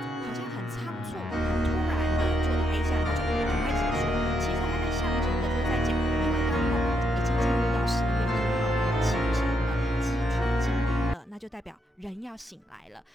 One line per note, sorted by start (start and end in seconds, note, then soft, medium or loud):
0.00 0.16 C#3 medium
0.00 0.39 F#4 medium
0.21 0.40 B2 medium
0.41 0.80 A#2 medium
0.87 1.06 G#2 medium
1.11 1.29 F#2 medium
1.31 3.00 D#1 medium
1.31 3.01 D#2 medium
1.31 1.50 A#3 medium
1.31 1.94 D#4 medium
1.31 2.16 F#4 loud
1.52 1.72 A#3 medium
1.74 1.94 D#3 medium
1.96 2.16 D#4 medium
2.18 2.82 D#4 medium
2.18 3.02 F#4 medium
2.18 3.02 A#4 loud
2.40 2.59 A#3 medium
2.61 2.81 D#3 medium
2.84 3.02 D#4 medium
3.05 3.89 D1 medium
3.05 3.89 D2 medium
3.05 3.42 A#4 medium
3.05 3.42 D5 medium
3.05 3.42 F5 loud
3.26 3.46 A#3 medium
3.46 3.67 F3 medium
3.46 3.66 F#5 loud
3.70 3.88 G#4 medium
3.70 3.88 F5 loud
3.91 6.47 D#1 medium
3.91 6.47 D#2 medium
3.91 5.18 F#4 medium
3.91 5.18 A#4 medium
3.91 5.18 D#5 loud
4.13 4.32 A#3 medium
4.34 4.54 F#3 medium
4.57 4.96 D#4 medium
4.98 5.19 A#3 medium
5.21 5.41 F#3 medium
5.21 5.59 B4 loud
5.43 5.63 D#4 medium
5.64 5.84 A#2 medium
5.64 6.29 D#4 medium
5.64 6.48 F#4 medium
5.64 6.48 A#4 medium
5.87 6.06 A#3 medium
6.08 6.27 F#3 medium
6.31 6.49 D#4 medium
6.51 8.22 A#1 medium
6.51 8.22 A#2 medium
6.51 6.91 A#3 medium
6.51 6.71 C#4 medium
6.51 7.35 F4 loud
6.73 6.92 C#4 medium
6.93 7.13 A#3 medium
7.15 7.55 F3 medium
7.37 7.80 A#3 medium
7.37 7.58 C#4 medium
7.37 8.24 F4 loud
7.60 7.80 C#4 medium
7.82 8.02 A#3 medium
8.05 8.24 F3 medium
8.27 9.10 A1 medium
8.27 9.10 A2 medium
8.27 8.90 F4 medium
8.27 8.90 A4 medium
8.27 8.89 C5 loud
8.50 8.68 C4 medium
8.71 8.89 F3 medium
8.91 9.09 D#4 medium
8.91 9.09 A4 loud
9.13 11.14 A#1 medium
9.13 11.14 A#2 medium
9.13 9.32 C#4 loud
9.13 10.37 F4 medium
9.13 10.37 A#4 loud
9.34 9.53 C#4 medium
9.56 9.75 F3 medium
9.78 10.15 C#4 medium
10.20 10.39 F3 medium
10.40 10.60 A#3 medium
10.40 10.78 F#4 loud
10.63 10.83 C#4 medium
10.85 11.14 A#3 medium
10.85 11.06 C#4 medium
10.85 11.14 F4 medium
11.08 11.14 C#4 medium